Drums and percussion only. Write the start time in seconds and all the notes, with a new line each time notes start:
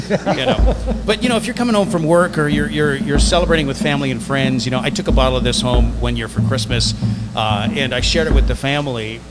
0.58 taiko, taiko high
0.90 taiko high
1.07 taiko high
1.24 taiko high
1.56 taiko high
1.72 taiko high
1.88 taiko high
2.21 taiko high
2.36 taiko high
2.52 taiko, taiko high
2.85 taiko high
3.01 taiko high
3.15 taiko, taiko high
3.49 taiko high
3.65 taiko high
3.81 taiko high
4.13 taiko high
4.29 taiko high
4.44 taiko high
4.76 taiko high
4.92 taiko high
5.09 taiko, taiko high
5.41 taiko high
5.57 taiko high
5.74 taiko, taiko high
6.22 taiko high
6.37 taiko low-mid, taiko high
6.69 taiko, taiko low-mid
6.86 taiko high
7.02 taiko low-mid, taiko high
7.50 taiko low-mid, taiko high
7.67 taiko high
7.98 taiko
8.15 taiko high
8.31 taiko, taiko high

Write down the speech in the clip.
you know. But, you know, if you're coming home from work or you're, you're, you're celebrating with family and friends, you know, I took a bottle of this home one year for Christmas, uh, and I shared it with the family.